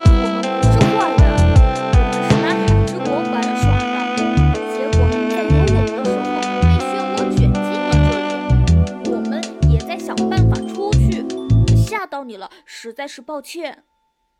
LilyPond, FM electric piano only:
\new Staff \with { instrumentName = "FM electric piano" } { \time 4/4 \key g \major \tempo 4 = 80 <g c' e' b'>4. <c g e' b'>2~ <c g e' b'>8 | <a b d' e'>4. <a b d' e'>2~ <a b d' e'>8 | <g d' fis' b'>4. <g b d' fis'>2~ <g b d' fis'>8 | <a c' e' fis'>4. <a c' e' fis'>2 r8 | }